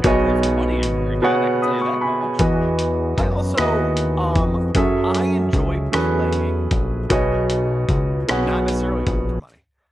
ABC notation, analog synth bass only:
X:1
M:6/8
L:1/8
Q:3/8=51
K:Bmix
V:1 name="Analog synth bass" clef=bass
B,,,2 G,,, z3 | E,,2 F,, D,,2 ^E,, | F,,2 C,, E,,2 ^A,,, | B,,,2 C,, B,,,2 ^A,,, |]